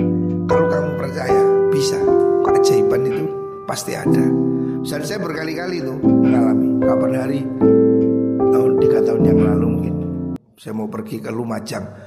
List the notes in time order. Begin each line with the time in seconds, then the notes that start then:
Already playing: G2 F3 B3
0.50 B4
1.29 G4
2.01 G4
2.07 F4
2.47 G4
4.05 C3 E3 B3
6.03 A2 G3 C4
6.82 C5
7.61 A2 G3 C4 A4
8.40 G4
8.78 A4
9.19 F2 D3 A3